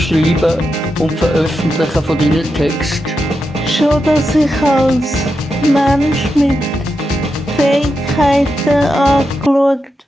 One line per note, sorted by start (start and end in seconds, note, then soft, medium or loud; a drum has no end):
0.00 0.42 F1 medium
0.00 0.20 F3 medium
0.12 0.23 G#3 soft
0.12 snare soft
0.12 closed hi-hat soft
0.12 shekere soft
0.23 0.34 D3 medium
0.23 0.39 D#3 medium
0.23 0.39 G#3 medium
0.23 0.39 C4 medium
0.23 closed hi-hat soft
0.23 high conga loud
0.23 low conga medium
0.23 shekere medium
0.35 0.57 D#3 medium
0.35 kick medium
0.35 snare medium
0.35 closed hi-hat soft
0.35 shekere soft
0.48 0.70 D#2 medium
0.48 closed hi-hat medium
0.48 shekere medium
0.60 0.81 D#3 medium
0.60 0.72 G#3 soft
0.60 0.73 C4 medium
0.60 kick medium
0.60 closed hi-hat soft
0.60 shekere soft
0.72 0.88 D#3 medium
0.72 0.88 G#3 medium
0.72 0.89 C4 medium
0.72 open hi-hat medium
0.72 high conga medium
0.72 shekere medium
0.84 1.07 G#1 medium
0.84 0.95 F3 medium
0.84 closed hi-hat soft
0.84 shekere soft
0.96 1.08 F3 medium
0.96 closed hi-hat medium
0.96 high conga medium
0.96 shekere medium
1.09 1.20 D#3 medium
1.09 1.22 G#3 soft
1.09 closed hi-hat soft
1.09 shekere soft
1.21 1.54 F1 loud
1.21 1.36 D#3 medium
1.21 1.43 F3 medium
1.21 1.37 C4 medium
1.21 kick medium
1.21 snare soft
1.21 closed hi-hat medium
1.21 shekere medium
1.34 snare medium
1.34 high conga medium
1.34 shekere soft
1.46 1.67 D#3 medium
1.46 closed hi-hat medium
1.46 shekere medium
1.58 1.69 A#1 medium
1.58 1.71 G#3 soft
1.58 1.71 C4 medium
1.58 snare medium
1.58 closed hi-hat soft
1.58 high conga medium
1.58 shekere soft
1.70 1.92 D3 medium
1.70 1.86 D#3 medium
1.70 1.86 G#3 medium
1.70 1.87 C4 medium
1.70 open hi-hat medium
1.70 shekere medium
1.82 muted fingered electric bass stroke soft
1.82 snare medium
1.82 closed hi-hat soft
1.82 shekere soft
1.94 2.38 F1 medium
1.94 muted clean electric guitar stroke medium
1.94 kick medium
1.94 closed hi-hat medium
1.94 low conga medium
1.94 shekere medium
2.07 2.19 G#3 soft
2.07 2.19 C4 medium
2.07 closed hi-hat soft
2.07 shekere soft
2.19 2.30 D3 medium
2.19 2.34 D#3 medium
2.19 2.35 G#3 medium
2.19 2.35 C4 medium
2.19 closed hi-hat medium
2.19 high conga loud
2.19 low conga medium
2.19 shekere medium
2.31 2.53 F3 medium
2.31 kick medium
2.31 snare medium
2.31 closed hi-hat soft
2.31 low conga medium
2.31 shekere soft
2.43 2.66 D#2 medium
2.43 snare soft
2.43 closed hi-hat medium
2.43 shekere medium
2.56 2.77 D#3 medium
2.56 2.69 G#3 soft
2.56 kick medium
2.56 closed hi-hat soft
2.56 shekere soft
2.68 2.84 D#3 medium
2.68 2.84 C4 medium
2.68 open hi-hat medium
2.68 high conga medium
2.68 shekere medium
2.80 3.03 G#1 medium
2.80 2.91 F3 medium
2.80 kick medium
2.80 closed hi-hat soft
2.80 shekere soft
2.92 3.03 F3 medium
2.92 closed hi-hat medium
2.92 high conga medium
2.92 shekere medium
3.05 3.16 D#3 medium
3.05 3.16 G#3 soft
3.05 3.17 C4 medium
3.05 shekere soft
3.17 3.51 F1 medium
3.17 3.32 D#3 medium
3.17 3.39 F3 medium
3.17 3.33 G#3 medium
3.17 3.33 C4 medium
3.17 kick medium
3.17 snare soft
3.17 closed hi-hat medium
3.17 shekere medium
3.30 snare medium
3.30 closed hi-hat soft
3.30 high conga medium
3.30 shekere soft
3.42 3.63 D#3 medium
3.42 closed hi-hat medium
3.42 shekere medium
3.55 3.66 A#1 medium
3.55 3.66 G#3 soft
3.55 3.67 C4 medium
3.55 snare medium
3.55 closed hi-hat soft
3.55 high conga medium
3.55 shekere soft
3.66 3.88 D3 medium
3.66 3.82 D#3 medium
3.66 3.82 G#3 medium
3.66 3.82 C4 medium
3.66 closed hi-hat soft
3.66 shekere medium
3.79 muted fingered electric bass stroke soft
3.79 snare medium
3.79 closed hi-hat soft
3.79 shekere soft
3.91 4.34 F1 medium
3.91 4.12 F3 medium
3.91 kick medium
3.91 closed hi-hat medium
3.91 low conga medium
3.91 shekere medium
4.03 4.16 G#3 soft
4.03 4.16 C4 medium
4.03 snare soft
4.03 closed hi-hat soft
4.03 shekere soft
4.15 4.31 D#3 medium
4.15 4.31 G#3 medium
4.15 4.32 C4 medium
4.15 closed hi-hat soft
4.15 high conga medium
4.15 low conga medium
4.15 shekere medium
4.28 4.49 D#3 medium
4.28 kick medium
4.28 snare medium
4.28 closed hi-hat soft
4.28 shekere soft
4.40 4.62 D#2 medium
4.40 closed hi-hat medium
4.40 shekere medium
4.52 4.74 D#3 medium
4.52 4.64 G#3 soft
4.52 4.65 C4 medium
4.52 kick medium
4.52 snare soft
4.52 closed hi-hat soft
4.52 shekere soft
4.64 4.80 D#3 medium
4.64 4.80 G#3 medium
4.64 4.80 C4 medium
4.64 open hi-hat medium
4.64 high conga medium
4.64 shekere medium
4.77 4.99 G#1 medium
4.77 4.88 F3 medium
4.77 snare soft
4.77 closed hi-hat soft
4.77 shekere soft
4.88 5.00 F3 medium
4.88 closed hi-hat medium
4.88 shekere medium
5.01 5.13 G#3 soft
5.01 5.14 C4 medium
5.01 closed hi-hat soft
5.01 shekere soft
5.13 5.46 F1 medium
5.13 5.29 D#3 medium
5.13 5.35 F3 medium
5.13 5.29 G#3 medium
5.13 5.29 C4 medium
5.13 kick medium
5.13 snare soft
5.13 closed hi-hat soft
5.13 shekere medium
5.26 snare medium
5.26 high conga medium
5.26 shekere soft
5.38 5.60 D#3 medium
5.38 closed hi-hat medium
5.38 shekere medium
5.50 5.63 A#1 medium
5.50 5.62 G#3 soft
5.50 5.62 C4 medium
5.50 snare medium
5.50 closed hi-hat soft
5.50 high conga medium
5.50 shekere soft
5.63 5.84 D3 medium
5.63 5.78 D#3 medium
5.63 5.78 G#3 medium
5.63 muted clean electric guitar stroke medium
5.63 snare soft
5.63 open hi-hat medium
5.63 shekere medium
5.75 muted fingered electric bass stroke soft
5.75 snare medium
5.75 closed hi-hat soft
5.75 shekere soft
5.87 6.31 F1 medium
5.87 6.08 F3 medium
5.87 kick medium
5.87 closed hi-hat medium
5.87 low conga medium
5.87 shekere medium
6.00 6.11 G#3 soft
6.00 6.11 C4 medium
6.00 snare soft
6.00 closed hi-hat soft
6.00 shekere soft
6.11 6.23 D3 medium
6.11 6.27 D#3 medium
6.11 6.27 G#3 medium
6.11 6.27 C4 medium
6.11 snare soft
6.11 closed hi-hat soft
6.11 high conga medium
6.11 low conga medium
6.11 shekere medium
6.24 6.46 D#3 medium
6.24 kick medium
6.24 snare medium
6.24 closed hi-hat soft
6.24 shekere soft
6.36 6.59 D#2 medium
6.36 closed hi-hat medium
6.36 shekere medium
6.49 6.71 D#3 medium
6.49 6.60 G#3 soft
6.49 6.61 C4 medium
6.49 kick medium
6.49 closed hi-hat soft
6.49 shekere soft
6.61 6.76 D#3 medium
6.61 6.76 G#3 medium
6.61 6.76 C4 medium
6.61 open hi-hat medium
6.61 high conga medium
6.61 shekere medium
6.74 6.95 G#1 medium
6.74 6.84 F3 medium
6.74 kick medium
6.74 closed hi-hat soft
6.74 shekere soft
6.85 6.97 F3 medium
6.85 closed hi-hat medium
6.85 high conga medium
6.85 shekere medium
6.98 7.09 D#3 medium
6.98 7.09 G#3 soft
6.98 7.10 C4 medium
6.98 snare soft
6.98 shekere soft
7.10 7.43 F1 medium
7.10 7.25 D#3 medium
7.10 7.31 F3 medium
7.10 7.25 G#3 medium
7.10 7.26 C4 medium
7.10 kick medium
7.10 closed hi-hat soft
7.10 shekere medium
7.22 snare medium
7.22 closed hi-hat soft
7.22 high conga medium
7.22 shekere soft
7.34 7.56 D#3 medium
7.34 closed hi-hat medium
7.34 shekere medium
7.47 7.58 A#1 medium
7.47 7.58 G#3 soft
7.47 7.59 C4 medium
7.47 snare medium
7.47 closed hi-hat soft
7.47 high conga medium
7.47 shekere soft
7.59 7.80 D3 medium
7.59 7.74 D#3 medium
7.59 7.74 G#3 medium
7.59 7.74 C4 medium
7.59 closed hi-hat soft
7.59 shekere medium
7.72 muted fingered electric bass stroke soft
7.72 snare medium
7.72 closed hi-hat soft
7.72 shekere soft
7.83 8.27 F1 medium
7.83 8.05 F3 medium
7.83 kick medium
7.83 closed hi-hat medium
7.83 low conga medium
7.83 shekere medium
7.96 8.07 G#3 soft
7.96 8.08 C4 medium
7.96 closed hi-hat soft
7.96 shekere soft
8.08 8.19 D3 medium
8.08 8.23 D#3 medium
8.08 8.23 G#3 medium
8.08 8.24 C4 medium
8.08 closed hi-hat soft
8.08 high conga medium
8.08 low conga medium
8.08 shekere medium
8.21 8.42 D#3 medium
8.21 kick medium
8.21 snare medium
8.21 closed hi-hat soft
8.21 low conga medium
8.21 shekere soft
8.32 8.54 D#2 medium
8.32 snare soft
8.32 closed hi-hat medium
8.32 shekere medium
8.45 8.67 D#3 medium
8.45 8.56 G#3 soft
8.45 8.57 C4 medium
8.45 kick medium
8.45 snare soft
8.45 closed hi-hat soft
8.45 shekere soft
8.57 8.72 D#3 medium
8.57 8.72 G#3 medium
8.57 8.73 C4 medium
8.57 open hi-hat medium
8.57 high conga medium
8.57 shekere medium
8.70 8.91 G#1 medium
8.70 8.81 F3 medium
8.70 closed hi-hat soft
8.70 shekere soft
8.81 8.93 F3 medium
8.81 closed hi-hat medium
8.81 shekere medium
8.94 9.05 F3 medium
8.94 9.06 G#3 soft
8.94 9.06 C4 medium
8.94 closed hi-hat soft
8.94 shekere soft
9.06 9.39 F1 medium
9.06 9.21 D#3 medium
9.06 9.21 G#3 medium
9.06 9.22 C4 medium
9.06 kick medium
9.06 snare soft
9.06 closed hi-hat medium
9.06 shekere medium
9.18 snare medium
9.18 high conga medium
9.18 shekere soft
9.30 9.46 D#3 medium
9.30 closed hi-hat medium
9.30 shekere medium
9.43 9.46 A#1 medium
9.43 closed hi-hat soft
9.43 high conga medium
9.43 shekere soft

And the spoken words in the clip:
Schreiben und Veröffentlichen von deinen Texten? Schon, dass ich als Mensch mit Fähigkeiten angeschaut